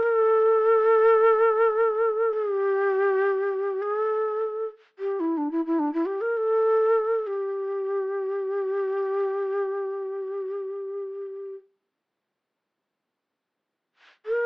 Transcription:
0.03 A#4
0.15 A4
2.33 G#4
2.51 G4
3.82 G#4
3.97 A4
4.99 G4
5.20 E4
5.37 D4
5.51 E4
5.66 E4
5.79 D4
5.94 E4
6.06 G4
6.21 A#4
6.37 A4
7.27 G4
14.26 A#4

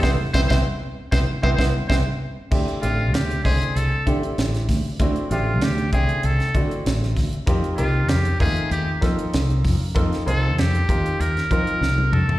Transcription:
0.03 C2 B3 C4 E4 C5, kick, snare
0.34 C2 B3 C4 E4 C5, kick, snare
0.48 C2 B3 C4 E4 C5, kick, snare
1.12 C2 B3 C4 E4 C5, kick, snare
1.43 C2 B3 C4 E4 C5, kick
1.56 C2 B3 C4 E4 C5, kick, snare
1.88 C2 B3 C4 E4 C5, kick, snare
2.51 D2 A3 C4 D4 E4 G4, kick, crash
2.68 closed hi-hat
2.82 A1 A3 C4 D4 F4 G4 E5, closed hi-hat
3.13 D2 G4, snare, closed hi-hat
3.31 closed hi-hat
3.45 C2 A3 C4 D4 E4 G#4 C5, kick, open hi-hat
3.62 closed hi-hat
3.75 C2 A4, closed hi-hat
4.06 D3 A3 C4 D4 E4 G4, kick, closed hi-hat
4.23 muted fretless electric bass stroke, closed hi-hat
4.38 A1, snare, closed hi-hat
4.54 snare, closed hi-hat
4.69 D2, kick, snare, open hi-hat
4.85 muted fretless electric bass stroke
4.99 D2 A3 C4 D4 E4 F#4, kick, closed hi-hat
5.16 closed hi-hat
5.30 A1 A3 C4 D4 F4 G4 E5, closed hi-hat
5.61 D2 G4, snare, closed hi-hat
5.78 closed hi-hat
5.93 C2 A3 C4 D4 E4 G#4 G5, kick, closed hi-hat
6.09 closed hi-hat
6.23 C2 A4, closed hi-hat
6.40 snare, closed hi-hat
6.55 D3 A3 C4 D4 E4 F#4, kick, closed hi-hat
6.71 muted fretless electric bass stroke, closed hi-hat
6.86 A1, snare, closed hi-hat
7.03 snare
7.16 D2, kick, snare, open hi-hat
7.33 muted fretless electric bass stroke, closed hi-hat
7.46 F2 A#3 C4 D#4 F4 G4, kick, closed hi-hat
7.64 closed hi-hat
7.77 C2 A#3 C4 D#4 F4 G4, closed hi-hat
8.09 F2 G4, snare, closed hi-hat
8.25 closed hi-hat
8.40 D#2 A3 A#3 C4 D#4 F4 G#4, kick, open hi-hat
8.57 closed hi-hat
8.71 D#2 G4, closed hi-hat
9.01 F3 A#3 C4 D#4 F4 A4, kick, snare, closed hi-hat
9.19 muted fretless electric bass stroke, closed hi-hat
9.34 C2, snare, closed hi-hat
9.50 closed hi-hat
9.65 F2, kick, snare, open hi-hat
9.81 muted fretless electric bass stroke
9.95 F2 A#3 C4 D#4 F4 A4, kick, closed hi-hat
10.13 snare, closed hi-hat
10.26 C2 A#3 C4 D#4 F4 A4 C5, closed hi-hat
10.57 F2 G4, snare, closed hi-hat
10.75 closed hi-hat
10.89 D#2 A#3 C4 D#4 F4 G4, kick, closed hi-hat
11.06 closed hi-hat
11.20 D#2 A#4, closed hi-hat
11.37 snare, closed hi-hat
11.51 F3 A#3 C4 D#4 F4 A#4, kick, closed hi-hat
11.67 muted fretless electric bass stroke, closed hi-hat
11.81 C2, snare
11.98 high tom
12.12 F2 A4, mid tom
12.29 muted fretless electric bass stroke, floor tom

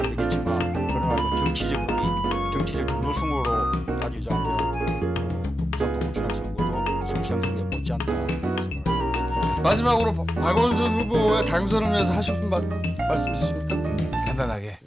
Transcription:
Already playing: A#1
0.03 high bongo, high conga, claves, maracas
0.18 A3 C4 D4 F4, high bongo, high conga, maracas
0.32 high bongo, high conga, maracas
0.46 F2 A3 C4 D4 F4, high conga, maracas
0.60 F5, high bongo, high conga, low conga, claves, maracas
0.74 A3 C4 D4 G4 A5, high bongo, high conga, low conga, maracas
0.89 C#2 A#5, high bongo, low bongo, high conga, claves, maracas
1.03 high bongo, high conga, maracas
1.10 A3 C4 D4 F4
1.18 B5, high bongo, maracas
1.31 G#3 B3 D#4 F4, high bongo, high conga, maracas
1.46 high bongo, high conga, claves, maracas
1.60 G#1 G#3 B3 D#4 F4, high conga, maracas
1.74 G#5, high bongo, high conga, maracas
1.88 G#1 G#3 B3 D#4 F4 A#5, high bongo, high conga, claves, maracas
1.98 high bongo
2.02 F#1 B5, high conga, maracas
2.08 low bongo
2.17 low bongo, high conga, maracas
2.24 G#3 B3 D#4 F4
2.31 G#3 A#3 C#4 F4 C#6, high bongo, high conga, maracas
2.46 high bongo, high conga, maracas
2.52 G#3 A#3 C#4 F4
2.60 high bongo, high conga, maracas
2.73 C#2 G#3 A#3 C#4 F4, high conga, maracas
2.88 A#5, high bongo, high conga, low conga, maracas
3.02 B5, high bongo, high conga, low conga, maracas
3.16 C2 C#6, high bongo, low bongo, high conga, maracas
3.31 high bongo, maracas
3.45 D#6, high bongo, high conga, maracas
3.52 A#3 C4 D#4 F#4
3.59 high bongo, high conga, maracas
3.73 high bongo, high conga, maracas
3.88 B1 A#3 C4 D#4 F#4, high conga, maracas
4.02 high bongo, high conga, maracas
4.16 B1, high bongo, high conga, maracas
4.30 A#1 A3 C#4 D#4 F#4 B5, high bongo, low bongo, high conga, maracas
4.44 A3 C#4 D#4 F#4 A#5, high bongo, high conga, maracas
4.59 A#3 C#4 F4 G#4, high bongo, high conga, maracas
4.73 G#5, high bongo, high conga, maracas
4.80 A#3 C#4 F4 G#4
4.87 high bongo, high conga, maracas
5.01 F2 A#3 C#4 F4 G#4, high conga, maracas
5.15 high bongo, high conga, low conga, maracas
5.30 high bongo, high conga, low conga, maracas
5.44 C#2, high bongo, low bongo, high conga, maracas
5.58 high bongo, high conga, maracas
5.73 high bongo, high conga, maracas
5.80 B3 D#4 F4 G#4
5.87 high bongo, high conga, maracas
6.01 high bongo, high conga, maracas
6.15 G#1 B3 D#4 F4 G#4, high conga, maracas
6.30 high bongo, high conga, maracas
6.44 G#1, high bongo, high conga, maracas
6.58 F#1 B3 D#4 F4 G#4 B5, high bongo, low bongo, high conga, maracas
6.72 B3 D#4 F4 A#4 A#5, high bongo, high conga, maracas
6.86 A#3 C#4 F4 G#4, high bongo, high conga, claves, maracas
7.01 F#5, high bongo, high conga, maracas
7.09 A#3 C#4 F4 G#4
7.15 high bongo, high conga, maracas
7.29 F#2 A#3 C#4 F4 A#4, high conga, maracas
7.43 high bongo, high conga, low conga, claves, maracas
7.58 high bongo, high conga, maracas
7.72 C#2, high bongo, low bongo, high conga, claves, maracas
7.86 high bongo, high conga, maracas
8.00 high bongo, maracas
8.07 B3 D#4 E4 G#4
8.15 high bongo, high conga, maracas
8.29 high bongo, high conga, claves, maracas
8.43 F#2 B3 D#4 E4 F#4, high conga, maracas
8.58 high bongo, high conga, maracas
8.71 C#2, high bongo, high conga, claves, maracas
8.85 B1 A#3 C#4 E4 G4 B5, high bongo, low bongo, high conga, maracas
9.00 A#3 C#4 E4 G4 A#5, high bongo, high conga, maracas
9.14 A#3 C#4 D#4 F#4, high bongo, high conga, claves, maracas
9.28 A#5, high bongo, high conga, maracas
9.36 A#3 C#4 D#4 F#4
9.43 high bongo, high conga, maracas
9.57 D#2 A#3 C#4 D#4 F#4, high conga, maracas
9.71 high bongo, high conga, low conga, claves, maracas
9.85 high bongo, high conga, low conga, maracas
10.00 E2, high bongo, low bongo, high conga, claves, maracas
10.14 high bongo, maracas
10.28 high bongo, high conga, maracas
10.36 G#3 B3 D4 F#4
10.42 C#6, high bongo, high conga, maracas
10.56 B5, high bongo, high conga, claves, maracas
10.71 F2 G#3 B3 D4 F#4 A5, high bongo, high conga, maracas
10.85 high bongo, high conga, maracas
10.99 B1, low bongo, high conga, claves, maracas
11.13 A#1 A3 C#4 D#4 G#4, low bongo, high conga, maracas
11.28 A3 C#4 D#4 B4, low bongo, high conga, maracas
11.42 A3 C4 D4, claves, maracas
11.56 high conga, maracas
11.70 high conga, maracas
11.84 F2 F5, high conga, maracas
11.99 A3 C4 D4, high conga, low conga, claves, maracas
12.13 high conga, low conga, maracas
12.27 F2 D5, high conga, claves, maracas
12.42 maracas
12.56 G3 G#3 D#4, high conga, maracas
12.70 D#5, high conga, maracas
12.84 high conga, claves, maracas
12.98 A#1 F5, high conga, maracas
13.13 G#3 C4 D4, high conga, maracas
13.27 high conga, claves, maracas
13.41 D#2 D5, high conga, maracas
13.55 high conga, maracas
13.69 F3 G3 A3 D4, claves, maracas
13.84 D#5, high conga, maracas
13.98 high conga, maracas
14.12 A#1 A5, high conga, maracas
14.26 high conga, low conga, claves, maracas
14.41 high conga, low conga, maracas

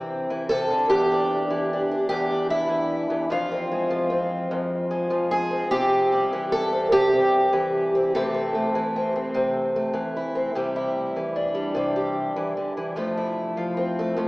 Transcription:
Already playing: C3 E3 C4 E4
0.30 E3
0.49 C3 A4
0.71 D3
0.90 E2 G4
1.12 D4
1.50 E3
1.73 D4
1.91 D4
2.09 E2 G4
2.31 D4
2.50 E4
2.69 E3
3.10 E2
3.30 F2 F4
3.52 C4
3.71 G#3
3.90 F3
4.10 C4
4.51 F2
4.91 G#3
5.10 F3
5.31 G#4
5.51 C4
5.71 C3 G4
6.12 G3
6.33 E3
6.52 A4
6.73 C4
6.92 C3 G4
7.14 C4
7.53 E3
7.95 C4
8.15 C3 E3 A3 C4 A4
8.34 C4
8.55 A3
8.75 E3
8.96 C4
9.16 C4
9.34 C3
9.76 A3
9.93 E3
10.16 E4
10.35 C4
10.55 C3 G3
10.76 E4
11.16 E3
11.36 D4
11.55 G3
11.75 C3 G3
11.96 G4
12.36 E3
12.57 D3
12.77 E3
12.96 F2 A3
13.17 E4
13.57 F3
13.77 C4
13.99 A3
14.17 F2 A3

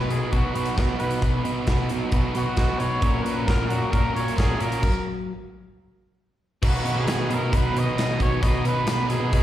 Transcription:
Already playing: B2 F#3 B3 D#4 F#4 B4
0.09 B2 G#4, closed hi-hat
0.32 B2 F#3 B3 D#4 F#4 B4, kick, closed hi-hat
0.54 B2 B3 D#4 F#4 B4, closed hi-hat
0.65 closed hi-hat
0.77 B2 B3 D#4 F#4 B4, kick, snare, closed hi-hat
0.98 B2 B3 D#4 F#4 B4, closed hi-hat
1.11 closed hi-hat
1.21 B2 F#3 B3 D#4 F#4 B4, kick, closed hi-hat
1.44 B2 B3 D#4 F#4 B4, closed hi-hat
1.67 B2 B3 D#4 F#4 B4, kick, snare, closed hi-hat
1.89 B2, closed hi-hat
2.11 B2 F#3 B3 D#4 F#4 B4, kick, closed hi-hat
2.34 B2 B3 D#4 F#4 B4, closed hi-hat
2.56 B2 B3 D#4 F#4 B4, kick, snare, closed hi-hat
2.79 B2 B3 D#4 F#4 B4 C#5, closed hi-hat
3.01 A#2 A#3 C#4 F#4 A#4, kick, closed hi-hat
3.20 A#4 B4
3.24 A#2 C#4 F#4, closed hi-hat
3.46 A#2 A#3 C#4 F#4 A#4, kick, snare, closed hi-hat
3.68 A#2 F#4, closed hi-hat
3.91 A#2 A#3 C#4 F#4 A#4, kick, closed hi-hat
4.14 A#2 C#4 F#4 A#4 C#5, closed hi-hat
4.28 closed hi-hat
4.36 A#2 A#3 C#4 F#4 G#4 A#4, kick, snare, closed hi-hat
4.58 A#2 C#4 F#4 A#4, closed hi-hat
4.72 closed hi-hat
4.83 kick, crash
6.62 B2 D#3 F#3 B3 D#4 B4, kick, crash
6.68 F#4
6.85 B2 D#3 F#3 B3 D#4 B4, closed hi-hat
6.96 B2
7.00 G#4
7.07 B2 D#3 F#3 B3 D#4 B4, snare, closed hi-hat
7.29 B2 D#3 F#3 B3 D#4 B4, closed hi-hat
7.34 A#4
7.40 B2
7.51 B2 D#3 F#3 B3 D#4 B4, kick, closed hi-hat
7.56 B4
7.72 B2 D#3 F#3 B3 D#4 B4
7.76 D#5, closed hi-hat
7.86 B2
7.96 B2 D#3 F#3 B3 D#4 B4, snare, closed hi-hat
8.20 B2 D#3 F#3 B3 D#4 B4 C#5, kick, closed hi-hat
8.32 B2
8.41 B2 D#3 F#3 B3 D#4 B4 D#5, kick, closed hi-hat
8.64 B2 D#3 F#3 B3 D#4 B4, closed hi-hat
8.76 B2
8.87 B2 D#3 F#3 B3 D#4 B4, snare, closed hi-hat
9.09 B2 D#3 F#3 B3 D#4 G#4 B4, closed hi-hat
9.20 B2
9.33 B2 D#3 F#3 B3 D#4 B4, kick, closed hi-hat

